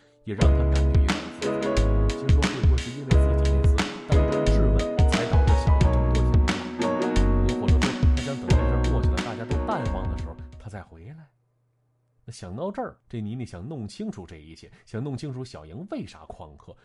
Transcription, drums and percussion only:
0.41 kick, closed hi-hat
0.76 closed hi-hat
0.95 kick
1.09 snare, clap, closed hi-hat
1.42 closed hi-hat
1.63 closed hi-hat
1.77 closed hi-hat
2.10 closed hi-hat
2.29 kick, closed hi-hat
2.43 snare, clap, closed hi-hat
2.64 kick
2.78 open hi-hat
3.11 kick, closed hi-hat
3.45 closed hi-hat
3.64 kick
3.78 snare, clap, closed hi-hat
4.12 kick, closed hi-hat
4.32 closed hi-hat
4.47 closed hi-hat
4.79 closed hi-hat
4.99 kick, closed hi-hat
5.13 snare, clap, closed hi-hat
5.33 kick
5.47 kick, open hi-hat
5.67 kick
5.81 kick, closed hi-hat
6.15 closed hi-hat
6.34 kick
6.48 snare, clap, closed hi-hat
6.82 closed hi-hat
7.02 closed hi-hat
7.16 closed hi-hat
7.49 closed hi-hat
7.68 kick, closed hi-hat
7.83 snare, clap, closed hi-hat
8.03 kick
8.17 open hi-hat
8.50 kick, closed hi-hat
8.84 closed hi-hat
9.04 kick
9.18 snare, clap, closed hi-hat
9.51 kick, closed hi-hat
9.71 closed hi-hat
9.86 kick, closed hi-hat
10.05 kick
10.18 kick, closed hi-hat
10.39 kick
10.52 kick, closed hi-hat
10.72 kick
10.87 kick, closed hi-hat
11.06 kick

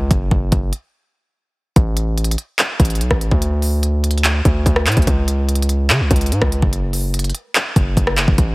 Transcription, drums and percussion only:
0.11 kick, closed hi-hat
0.31 kick
0.52 kick, closed hi-hat
0.73 closed hi-hat
1.76 kick, closed hi-hat
1.97 closed hi-hat
2.18 closed hi-hat
2.24 closed hi-hat
2.31 closed hi-hat
2.38 closed hi-hat
2.59 clap, closed hi-hat
2.80 kick, closed hi-hat
2.85 closed hi-hat
2.90 closed hi-hat
2.95 closed hi-hat
3.01 closed hi-hat
3.11 kick, cross-stick
3.21 closed hi-hat
3.31 kick
3.42 closed hi-hat
3.62 open hi-hat
3.83 closed hi-hat
4.04 closed hi-hat
4.11 closed hi-hat
4.18 closed hi-hat
4.24 clap, closed hi-hat
4.45 kick, closed hi-hat
4.66 kick, closed hi-hat
4.76 cross-stick
4.87 clap, closed hi-hat
4.92 closed hi-hat
4.97 kick, closed hi-hat
5.02 closed hi-hat
5.07 kick, closed hi-hat
5.28 closed hi-hat
5.49 closed hi-hat
5.55 closed hi-hat
5.62 closed hi-hat
5.69 closed hi-hat
5.90 clap, closed hi-hat
6.11 kick, closed hi-hat
6.16 closed hi-hat
6.21 closed hi-hat
6.26 closed hi-hat
6.32 closed hi-hat
6.42 kick, cross-stick
6.52 closed hi-hat
6.62 kick
6.73 closed hi-hat
6.93 open hi-hat
7.14 closed hi-hat
7.19 closed hi-hat
7.24 closed hi-hat
7.30 closed hi-hat
7.35 closed hi-hat
7.55 clap, closed hi-hat
7.76 kick, closed hi-hat
7.97 kick, closed hi-hat
8.07 cross-stick
8.18 clap, closed hi-hat
8.28 kick
8.38 kick, closed hi-hat

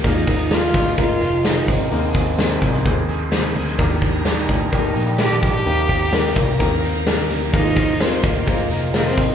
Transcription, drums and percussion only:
0.04 kick, hi-hat pedal, open hi-hat
0.27 kick, hi-hat pedal, open hi-hat
0.40 open hi-hat
0.51 snare, hi-hat pedal, open hi-hat
0.63 hi-hat pedal
0.74 kick, hi-hat pedal, open hi-hat
0.86 snare
0.97 kick, hi-hat pedal, open hi-hat
1.21 hi-hat pedal, open hi-hat
1.45 snare, hi-hat pedal, open hi-hat
1.68 kick, hi-hat pedal, open hi-hat
1.91 hi-hat pedal, open hi-hat
2.15 kick, hi-hat pedal, open hi-hat
2.38 snare, hi-hat pedal, open hi-hat
2.62 kick, hi-hat pedal, open hi-hat
2.74 snare
2.85 kick, hi-hat pedal, open hi-hat
3.09 hi-hat pedal, open hi-hat
3.32 snare, hi-hat pedal, open hi-hat
3.44 open hi-hat
3.55 hi-hat pedal, open hi-hat
3.67 hi-hat pedal
3.79 kick, hi-hat pedal, open hi-hat
4.02 kick, hi-hat pedal, open hi-hat
4.25 snare, hi-hat pedal, open hi-hat
4.49 kick, hi-hat pedal, open hi-hat
4.72 kick, hi-hat pedal, open hi-hat
4.96 hi-hat pedal, open hi-hat
5.18 snare, hi-hat pedal, open hi-hat
5.31 open hi-hat
5.42 kick, hi-hat pedal, open hi-hat
5.54 hi-hat pedal
5.65 hi-hat pedal, open hi-hat
5.89 kick, hi-hat pedal, open hi-hat
6.01 open hi-hat
6.13 snare, hi-hat pedal, open hi-hat
6.24 hi-hat pedal
6.36 kick, hi-hat pedal, open hi-hat
6.59 kick, hi-hat pedal, open hi-hat
6.84 hi-hat pedal, open hi-hat
7.07 snare, hi-hat pedal, open hi-hat
7.30 hi-hat pedal, open hi-hat
7.54 kick, hi-hat pedal, open hi-hat
7.77 kick, hi-hat pedal, open hi-hat
7.89 open hi-hat
8.00 snare, hi-hat pedal, open hi-hat
8.12 hi-hat pedal
8.24 kick, hi-hat pedal, open hi-hat
8.47 kick, hi-hat pedal, open hi-hat
8.71 hi-hat pedal, open hi-hat
8.94 snare, hi-hat pedal, open hi-hat
9.06 open hi-hat
9.18 kick, hi-hat pedal, open hi-hat
9.29 hi-hat pedal

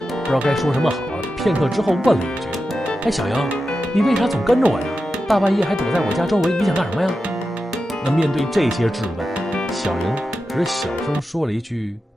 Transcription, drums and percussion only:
0.09 high conga
0.25 high bongo, high conga, high timbale
0.41 high conga, high timbale
0.58 high bongo, low bongo, high conga, low timbale
0.74 high conga, high timbale
0.91 high bongo, high conga, high timbale
1.07 high conga
1.23 high bongo, high conga, high timbale
1.40 high conga, high timbale
1.55 low bongo, high conga, low conga, low timbale
1.72 high conga, low timbale
1.88 high conga, low timbale
2.04 low bongo, high conga, low timbale
2.21 high bongo, high conga
2.37 high conga, high timbale
2.53 high bongo, high conga, high timbale
2.71 high conga
2.86 high bongo, high conga, high timbale
3.02 high conga, high timbale
3.18 high bongo, low bongo, high conga, low timbale
3.35 high conga, high timbale
3.51 high bongo, high conga, high timbale
3.68 high bongo, high conga
3.83 high bongo, high conga, high timbale
4.00 high bongo, high conga
4.16 high bongo, high conga, low conga, high timbale
4.32 high bongo, high conga, high timbale
4.49 high bongo, low bongo, high conga, low timbale
4.65 high conga, high timbale
4.81 high bongo, high conga
4.98 high conga, high timbale
5.14 high bongo, high conga, high timbale
5.30 high conga
5.47 high bongo, high conga, high timbale
5.62 high conga, high timbale
5.79 high bongo, low bongo, high conga, low timbale
5.95 high conga, high timbale
6.11 high bongo, high conga, high timbale
6.27 high bongo, high conga
6.43 high bongo, high conga, high timbale
6.60 high bongo, high conga
6.76 high bongo, low conga, high timbale
6.92 high bongo, high timbale
7.08 high bongo, low bongo, low timbale
7.25 low conga, high timbale
7.41 high bongo, high conga
7.57 high conga, high timbale
7.73 high bongo, high conga, high timbale
7.90 high conga
8.06 high bongo, high conga, high timbale
8.22 high conga, high timbale
8.38 high bongo, low bongo, high conga
8.55 high conga, high timbale
8.71 high bongo, high conga, high timbale
8.87 high bongo, high conga
9.03 high bongo, high conga, high timbale
9.20 high bongo, high conga
9.36 high bongo, high conga, low conga, high timbale
9.52 high bongo, high conga, low conga, high timbale
9.69 high bongo, low bongo, high conga, low timbale
9.85 high conga, high timbale
10.01 high bongo, high conga
10.17 high conga, high timbale
10.33 high bongo, high conga, high timbale
10.50 high conga
10.66 high bongo, high conga, high timbale
10.82 high conga, high timbale
10.98 high bongo, low bongo, high conga, low timbale
11.15 high conga, high timbale

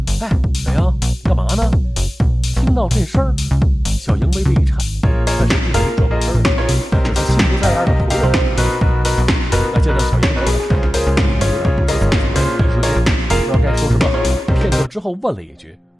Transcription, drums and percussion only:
0.07 open hi-hat
0.31 kick
0.44 kick
0.55 open hi-hat
0.78 kick
1.02 open hi-hat
1.25 kick
1.49 open hi-hat
1.73 kick
1.96 open hi-hat
2.20 kick
2.44 open hi-hat
2.67 kick
2.91 open hi-hat
3.15 kick
3.38 open hi-hat
3.62 kick
3.85 open hi-hat
4.09 kick
4.22 kick
4.33 open hi-hat
4.56 kick
4.80 open hi-hat
5.03 kick
5.27 open hi-hat
5.50 kick, snare
5.74 open hi-hat
5.98 kick
6.21 open hi-hat
6.45 kick, snare
6.69 open hi-hat
6.92 kick
7.05 snare
7.16 open hi-hat
7.39 kick, snare
7.63 open hi-hat
7.87 kick
8.00 kick
8.10 open hi-hat
8.34 kick, snare
8.58 open hi-hat
8.81 kick
9.05 open hi-hat
9.28 kick, snare
9.52 open hi-hat
9.76 kick
9.99 open hi-hat
10.23 kick, snare
10.47 open hi-hat
10.70 kick
10.83 snare
10.94 open hi-hat
11.17 kick, snare
11.41 open hi-hat
11.65 kick
11.78 kick
11.88 open hi-hat
12.12 kick, snare
12.36 open hi-hat
12.59 kick
12.83 open hi-hat
13.06 kick, snare
13.30 open hi-hat
13.54 kick
13.77 open hi-hat
14.01 kick, snare
14.25 open hi-hat
14.48 kick
14.61 snare
14.72 open hi-hat

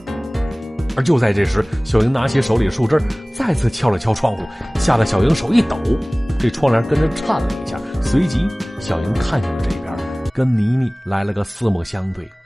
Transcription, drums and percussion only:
0.07 closed hi-hat, shaker
0.24 closed hi-hat, shaker
0.34 kick, closed hi-hat, shaker
0.51 snare, shaker
0.62 closed hi-hat, shaker
0.79 kick, closed hi-hat, shaker
0.90 snare, clap, closed hi-hat, shaker
1.07 shaker
1.17 open hi-hat, shaker
1.34 closed hi-hat, shaker
1.45 kick, closed hi-hat, shaker
1.62 snare, shaker
1.72 kick, closed hi-hat
1.89 kick, closed hi-hat, shaker
2.00 snare, clap, closed hi-hat, shaker
2.17 shaker
2.28 closed hi-hat, shaker
2.44 closed hi-hat, shaker
2.55 kick, closed hi-hat, tambourine, shaker
2.72 shaker
2.83 closed hi-hat, tambourine, shaker
2.99 kick, closed hi-hat, shaker
3.10 snare, clap, closed hi-hat, tambourine, shaker
3.27 shaker
3.38 open hi-hat, tambourine, shaker
3.54 kick, closed hi-hat, shaker
4.75 kick, closed hi-hat, crash, tambourine, shaker
4.92 snare, shaker
5.03 closed hi-hat, tambourine
5.19 kick, closed hi-hat, shaker
5.30 snare, clap, closed hi-hat, tambourine, shaker
5.47 shaker
5.57 open hi-hat, tambourine, shaker
5.74 closed hi-hat, shaker
5.85 kick, closed hi-hat, tambourine, shaker
6.02 snare, shaker
6.12 kick, closed hi-hat, shaker
6.28 kick, closed hi-hat, shaker
6.39 snare, clap, closed hi-hat, tambourine, shaker
6.56 shaker
6.67 closed hi-hat, tambourine, shaker
6.84 closed hi-hat, shaker
6.94 kick, closed hi-hat, tambourine, shaker
7.11 snare, shaker
7.23 closed hi-hat, tambourine
7.39 kick, closed hi-hat, shaker
7.50 snare, clap, closed hi-hat, tambourine, shaker
7.66 shaker
7.77 open hi-hat, tambourine, shaker
7.94 kick, closed hi-hat, shaker
8.05 kick, closed hi-hat, tambourine, shaker
8.22 snare, shaker
8.33 kick, closed hi-hat, shaker
8.49 closed hi-hat, shaker
8.60 snare, clap, closed hi-hat, tambourine, shaker
8.77 shaker
8.88 closed hi-hat, tambourine, shaker
9.04 closed hi-hat, shaker
9.15 kick, closed hi-hat, tambourine, shaker
9.32 snare, shaker
9.43 closed hi-hat, tambourine
9.59 kick, closed hi-hat, shaker
9.70 snare, clap, closed hi-hat, tambourine, shaker
9.87 shaker
9.98 open hi-hat, tambourine, shaker
10.15 closed hi-hat, shaker
10.25 kick, closed hi-hat, tambourine, shaker

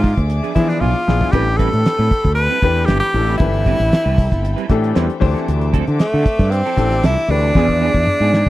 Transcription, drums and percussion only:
0.04 kick, open hi-hat
0.17 kick, closed hi-hat
0.30 closed hi-hat
0.44 closed hi-hat
0.56 kick, closed hi-hat
0.70 closed hi-hat
0.82 high tom
1.09 snare
1.21 floor tom
1.33 kick, closed hi-hat
1.48 closed hi-hat
1.59 kick, closed hi-hat
1.73 closed hi-hat
1.86 snare, closed hi-hat
2.00 snare
2.11 kick, closed hi-hat
2.25 kick, closed hi-hat
2.37 closed hi-hat
2.51 closed hi-hat
2.62 kick, closed hi-hat
2.76 closed hi-hat
2.88 snare, closed hi-hat
3.02 closed hi-hat
3.14 open hi-hat
3.29 snare
3.39 kick, closed hi-hat
3.54 closed hi-hat
3.66 kick, closed hi-hat
3.80 closed hi-hat
3.92 snare, closed hi-hat
4.07 closed hi-hat
4.18 kick, open hi-hat
4.32 kick, closed hi-hat
4.45 closed hi-hat
4.58 closed hi-hat
4.69 kick, snare, closed hi-hat
4.84 closed hi-hat
4.96 snare, closed hi-hat
5.10 closed hi-hat
5.22 kick, open hi-hat
5.37 snare, closed hi-hat
5.48 closed hi-hat
5.61 closed hi-hat
5.74 kick, closed hi-hat
5.87 closed hi-hat
6.00 snare, closed hi-hat
6.26 kick, closed hi-hat
6.39 kick, closed hi-hat
6.52 closed hi-hat
6.66 closed hi-hat
6.77 kick, closed hi-hat
6.91 snare, closed hi-hat
7.03 snare, closed hi-hat
7.17 closed hi-hat
7.29 open hi-hat
7.55 kick, snare
7.69 kick
7.94 kick
8.07 mid tom
8.34 snare

